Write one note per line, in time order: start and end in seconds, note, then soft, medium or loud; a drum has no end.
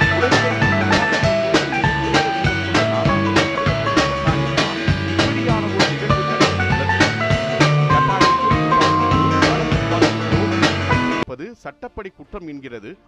0.00 0.29 F#2 medium
0.00 0.20 A2 medium
0.00 0.18 A2 medium
0.00 0.20 E3 medium
0.00 0.18 E3 medium
0.00 0.19 G3 medium
0.00 0.19 C#4 medium
0.00 0.17 E4 medium
0.00 0.11 A5 loud
0.00 kick loud
0.00 ride medium
0.11 0.21 E5 loud
0.18 0.30 A2 medium
0.18 0.31 E3 loud
0.18 0.29 G3 medium
0.18 0.31 C#4 medium
0.18 0.30 E4 medium
0.18 0.32 F#5 loud
0.18 ride medium
0.30 0.59 A2 loud
0.30 0.49 A2 medium
0.30 0.50 E3 medium
0.30 0.49 E3 loud
0.30 0.50 G3 medium
0.30 0.49 C#4 medium
0.30 0.48 E4 medium
0.30 0.42 A5 loud
0.30 snare loud
0.30 ride medium
0.42 0.51 E5 medium
0.50 0.60 A2 medium
0.50 0.61 E3 medium
0.50 0.60 G3 soft
0.50 0.60 C#4 medium
0.50 0.61 E4 medium
0.50 0.61 F#5 medium
0.50 ride medium
0.60 0.90 G2 loud
0.60 0.80 A2 medium
0.60 0.79 A2 medium
0.60 0.80 E3 loud
0.60 0.79 F#3 medium
0.60 0.79 G3 loud
0.60 0.78 C#4 medium
0.60 0.77 E4 medium
0.60 0.71 A5 loud
0.60 kick loud
0.60 ride medium
0.72 0.81 E5 loud
0.78 0.91 A2 medium
0.78 0.91 F#3 loud
0.78 0.90 G3 soft
0.78 0.91 C#4 medium
0.78 0.91 E4 medium
0.78 0.91 F#5 loud
0.78 ride medium
0.90 1.19 E2 loud
0.90 1.09 A2 medium
0.90 1.10 E3 medium
0.90 1.10 E3 loud
0.90 1.10 G3 medium
0.90 1.08 C#4 medium
0.90 1.08 E4 medium
0.90 1.01 A5 loud
0.90 snare loud
0.90 ride medium
1.02 1.22 A5 loud
1.09 1.21 A2 medium
1.09 1.21 E3 medium
1.09 1.20 G3 soft
1.09 1.20 C#4 soft
1.09 1.21 E4 medium
1.09 snare medium
1.20 1.50 A1 medium
1.20 1.41 A2 medium
1.20 1.41 E3 medium
1.20 1.41 G3 medium
1.20 1.40 C#4 medium
1.20 1.39 E4 medium
1.20 1.52 E5 loud
1.20 kick loud
1.20 crash loud
1.40 1.50 G3 soft
1.40 1.51 C#4 medium
1.40 1.52 E4 medium
1.40 ride medium
1.51 1.80 C#2 medium
1.51 1.71 E3 medium
1.51 1.71 G3 medium
1.51 1.70 C#4 medium
1.51 1.69 E4 medium
1.51 snare loud
1.51 ride medium
1.56 1.72 F#5 medium
1.70 1.82 G3 medium
1.70 1.82 C#4 medium
1.70 1.82 E4 medium
1.70 1.83 G5 medium
1.70 ride medium
1.82 2.11 C#2 loud
1.82 2.02 A2 medium
1.82 2.02 E3 medium
1.82 2.02 G3 medium
1.82 2.01 C#4 medium
1.82 2.00 E4 medium
1.82 2.15 A5 loud
1.82 kick loud
1.82 ride medium
2.02 2.13 G3 soft
2.02 2.13 C#4 soft
2.02 2.13 E4 medium
2.02 ride medium
2.13 2.41 E2 medium
2.13 2.33 E3 medium
2.13 2.33 G3 medium
2.13 2.32 C#4 medium
2.13 2.31 E4 medium
2.13 2.46 G5 medium
2.13 snare loud
2.13 ride loud
2.32 2.43 G3 soft
2.32 2.43 C#4 soft
2.32 2.43 E4 soft
2.32 ride medium
2.43 2.72 F#2 medium
2.43 2.63 A2 medium
2.43 2.63 E3 medium
2.43 2.63 G3 medium
2.43 2.62 C#4 medium
2.43 2.61 E4 medium
2.43 2.74 F#5 loud
2.43 kick loud
2.43 ride medium
2.62 2.73 G3 soft
2.62 2.74 C#4 medium
2.62 2.74 E4 medium
2.62 ride medium
2.74 3.02 A2 medium
2.74 2.94 E3 medium
2.74 2.94 G3 medium
2.74 2.93 C#4 medium
2.74 2.92 E4 medium
2.74 snare loud
2.74 ride medium
2.78 3.08 E5 medium
2.93 3.04 G3 medium
2.93 3.04 C#4 medium
2.93 3.04 E4 medium
2.93 ride medium
3.04 3.33 G2 loud
3.04 3.24 A2 medium
3.04 3.24 E3 medium
3.04 3.24 G3 loud
3.04 3.24 C#4 loud
3.04 3.22 E4 loud
3.04 kick loud
3.04 ride medium
3.09 3.26 C#5 medium
3.24 3.34 G3 soft
3.24 3.35 C#4 medium
3.24 3.35 E4 medium
3.24 3.38 B4 medium
3.24 ride medium
3.35 3.63 E2 loud
3.35 3.55 E3 medium
3.35 3.55 G3 medium
3.35 3.54 C#4 medium
3.35 3.53 E4 medium
3.35 3.56 C#5 medium
3.35 snare loud
3.35 ride medium
3.54 3.64 G3 soft
3.54 3.64 C#4 soft
3.54 3.65 E4 medium
3.54 3.67 C#5 medium
3.54 ride medium
3.64 3.94 A1 medium
3.64 3.84 A2 medium
3.64 3.85 E3 medium
3.64 3.85 G3 medium
3.64 3.84 C#4 medium
3.64 3.83 E4 loud
3.64 3.86 E5 medium
3.64 kick loud
3.64 ride medium
3.84 3.94 G3 soft
3.84 3.95 C#4 medium
3.84 3.96 E4 medium
3.84 3.97 C#5 medium
3.84 ride medium
3.95 4.24 C#2 loud
3.95 4.15 E3 medium
3.95 4.15 G3 medium
3.95 4.15 C#4 medium
3.95 4.14 E4 medium
3.95 4.54 C#5 medium
3.95 snare loud
3.95 ride medium
4.15 4.25 G3 soft
4.15 4.25 C#4 medium
4.15 4.25 E4 medium
4.15 ride medium
4.26 4.54 C#2 loud
4.26 4.45 A2 medium
4.26 4.46 E3 loud
4.26 4.46 G3 medium
4.26 4.46 C#4 loud
4.26 4.44 E4 loud
4.26 kick loud
4.26 ride medium
4.46 4.57 G3 medium
4.46 4.57 C#4 medium
4.46 4.57 E4 medium
4.46 ride medium
4.57 4.85 E2 loud
4.57 4.76 E3 medium
4.57 4.77 G3 medium
4.57 4.76 C#4 medium
4.57 4.75 E4 medium
4.57 snare loud
4.57 ride loud
4.76 4.87 G3 soft
4.76 4.87 C#4 medium
4.76 4.87 E4 medium
4.76 ride medium
4.87 5.15 F#2 medium
4.87 5.07 A2 medium
4.87 5.07 E3 medium
4.87 5.07 G3 loud
4.87 5.06 C#4 medium
4.87 5.05 E4 loud
4.87 kick loud
4.87 ride medium
5.07 5.17 G3 medium
5.07 5.18 C#4 medium
5.07 5.18 E4 medium
5.07 ride medium
5.17 5.45 A2 loud
5.17 5.37 E3 medium
5.17 5.37 G3 medium
5.17 5.37 C#4 medium
5.17 5.36 E4 medium
5.17 snare loud
5.17 ride medium
5.37 5.47 G3 medium
5.37 5.48 C#4 medium
5.37 5.48 E4 medium
5.37 ride medium
5.48 5.76 G2 medium
5.48 5.67 A2 medium
5.48 5.67 E3 loud
5.48 5.67 G3 medium
5.48 5.66 C#4 medium
5.48 5.65 E4 loud
5.48 kick loud
5.48 ride medium
5.66 5.78 G3 medium
5.66 5.78 C#4 medium
5.66 5.78 E4 medium
5.66 ride medium
5.79 6.06 C#2 loud
5.79 5.98 E3 medium
5.79 5.98 G3 medium
5.79 5.96 E4 medium
5.79 snare loud
5.79 ride medium
5.97 6.08 G3 medium
5.97 6.09 C#4 medium
5.97 6.08 E4 medium
5.97 ride medium
6.08 6.36 D2 medium
6.08 6.28 D3 medium
6.08 6.28 A3 medium
6.08 6.27 C4 medium
6.08 6.26 F#4 medium
6.08 6.60 D5 loud
6.08 kick loud
6.08 ride medium
6.27 6.39 A3 soft
6.27 6.39 C4 medium
6.27 6.38 F#4 medium
6.27 ride medium
6.39 6.67 F#2 loud
6.39 6.58 D3 medium
6.39 snare loud
6.39 ride medium
6.58 6.68 A3 soft
6.58 6.69 C4 medium
6.58 6.69 F#4 medium
6.58 6.72 F#5 loud
6.58 ride medium
6.69 6.97 F#2 loud
6.69 6.88 D3 medium
6.69 6.88 A3 medium
6.69 6.88 C4 medium
6.69 6.87 F#4 medium
6.69 6.88 A5 loud
6.69 kick loud
6.69 ride medium
6.88 6.99 A3 soft
6.88 6.99 C4 medium
6.88 6.99 F#4 medium
6.88 6.99 A5 loud
6.88 ride medium
6.99 7.27 A2 loud
6.99 7.18 D3 medium
6.99 7.19 A3 medium
6.99 7.17 C4 medium
6.99 7.16 F#4 medium
6.99 7.19 F#5 loud
6.99 snare loud
6.99 ride loud
7.17 7.29 A3 soft
7.17 7.29 C4 soft
7.17 7.29 F#4 medium
7.17 7.58 E5 loud
7.17 ride medium
7.30 7.58 B2 medium
7.30 7.49 D3 medium
7.30 7.49 A3 medium
7.30 7.48 C4 medium
7.30 7.47 F#4 medium
7.30 kick loud
7.30 ride loud
7.48 7.58 A3 soft
7.48 7.59 C4 soft
7.48 7.60 F#4 medium
7.48 ride medium
7.58 7.87 D3 medium
7.58 7.78 D3 medium
7.58 7.76 F#4 medium
7.58 7.92 D5 medium
7.58 snare loud
7.58 ride medium
7.77 7.88 A3 soft
7.77 7.89 C4 soft
7.77 7.89 F#4 medium
7.77 ride medium
7.89 8.18 C3 loud
7.89 8.09 D3 medium
7.89 8.09 A3 medium
7.89 8.08 C4 medium
7.89 8.08 F#4 medium
7.89 8.08 C5 loud
7.89 kick loud
7.89 ride medium
8.09 8.20 A3 soft
8.09 8.20 C4 soft
8.09 8.20 F#4 medium
8.09 8.20 B4 medium
8.09 ride medium
8.20 8.48 E2 loud
8.20 8.39 D3 medium
8.20 8.40 A3 medium
8.20 8.39 C4 medium
8.20 8.39 F#4 medium
8.20 8.38 C5 medium
8.20 snare loud
8.20 ride medium
8.39 8.50 A3 soft
8.39 8.50 C4 soft
8.39 8.51 F#4 medium
8.39 8.50 C5 medium
8.39 ride medium
8.50 8.78 D#2 loud
8.50 8.68 D#3 medium
8.50 8.70 D#3 medium
8.50 8.70 A3 medium
8.50 8.68 A#3 medium
8.50 8.69 C4 medium
8.50 8.69 F#4 medium
8.50 8.70 D#5 medium
8.50 kick loud
8.50 ride medium
8.70 8.79 D#3 medium
8.70 8.80 A3 soft
8.70 8.79 A#3 medium
8.70 8.81 C4 medium
8.70 8.81 F#4 medium
8.70 8.81 C5 medium
8.70 ride medium
8.80 9.08 F#2 medium
8.80 8.97 D#3 medium
8.80 9.00 D#3 medium
8.80 9.00 A3 medium
8.80 8.98 A#3 medium
8.80 8.99 C4 medium
8.80 8.98 F#4 medium
8.80 9.38 C5 medium
8.80 snare loud
8.80 ride medium
8.99 9.09 D#3 medium
8.99 9.10 A3 soft
8.99 9.10 A#3 medium
8.99 9.11 C4 medium
8.99 9.10 F#4 medium
8.99 ride medium
9.11 9.38 F#2 medium
9.11 9.28 D#3 medium
9.11 9.30 D#3 medium
9.11 9.30 A3 medium
9.11 9.28 C4 medium
9.11 9.31 C4 loud
9.11 9.29 F#4 loud
9.11 kick loud
9.11 ride medium
9.30 9.40 D#3 medium
9.30 9.40 A3 medium
9.30 9.40 C4 medium
9.30 9.41 C4 medium
9.30 9.41 F#4 medium
9.30 ride medium
9.40 9.68 B1 loud
9.40 9.60 D#3 medium
9.40 9.58 D#3 medium
9.40 9.60 A3 medium
9.40 9.59 A#3 loud
9.40 9.60 C4 medium
9.40 9.59 F#4 medium
9.40 snare loud
9.40 ride loud
9.60 9.70 D#3 medium
9.60 9.72 A3 soft
9.60 9.70 A#3 medium
9.60 9.72 C4 medium
9.60 9.71 F#4 medium
9.60 ride medium
9.71 9.99 A1 loud
9.71 9.88 A2 medium
9.71 9.91 A2 medium
9.71 9.88 E3 loud
9.71 9.91 E3 medium
9.71 9.90 G3 medium
9.71 9.90 C#4 medium
9.71 9.89 E4 loud
9.71 kick loud
9.71 ride medium
9.90 10.00 A2 medium
9.90 10.00 E3 medium
9.90 10.00 G3 medium
9.90 10.00 C#4 medium
9.90 10.01 E4 medium
9.90 ride medium
10.00 10.18 A2 medium
10.00 10.29 A2 medium
10.00 10.20 E3 medium
10.00 10.19 E3 medium
10.00 10.21 G3 medium
10.00 10.20 C#4 medium
10.00 10.19 E4 medium
10.00 snare loud
10.00 ride medium
10.20 10.29 A2 medium
10.20 10.30 E3 medium
10.20 10.30 G3 medium
10.20 10.30 C#4 medium
10.20 10.31 E4 medium
10.20 ride medium
10.30 10.59 G2 loud
10.30 10.48 A2 medium
10.30 10.50 A2 medium
10.30 10.50 E3 loud
10.30 10.48 F#3 medium
10.30 10.50 G3 medium
10.30 10.49 C#4 loud
10.30 10.49 E4 loud
10.30 kick loud
10.30 ride medium
10.50 10.59 A2 medium
10.50 10.61 F#3 medium
10.50 10.60 G3 soft
10.50 10.61 C#4 medium
10.50 10.61 E4 medium
10.50 ride medium
10.60 10.89 F#1 medium
10.60 10.78 A2 medium
10.60 10.80 E3 medium
10.60 10.79 E3 medium
10.60 10.81 G3 medium
10.60 10.81 C#4 medium
10.60 10.80 E4 medium
10.60 snare loud
10.60 ride loud
10.80 10.90 A2 medium
10.80 10.91 E3 medium
10.80 10.92 G3 medium
10.80 10.91 C#4 medium
10.80 10.91 E4 medium
10.80 ride medium
10.90 11.20 E1 medium
10.90 11.09 E2 medium
10.90 11.11 E2 medium
10.90 11.09 B2 medium
10.90 11.11 B2 medium
10.90 11.11 E3 medium
10.90 11.10 G#3 medium
10.90 11.09 D4 medium
10.90 11.09 E4 medium
10.90 11.23 B4 loud
10.90 kick loud
10.90 ride medium
11.10 11.20 E2 medium
11.10 11.21 B2 medium
11.10 11.19 E3 medium
11.10 11.20 G#3 soft
11.10 11.21 D4 medium
11.10 11.22 E4 medium
11.10 ride medium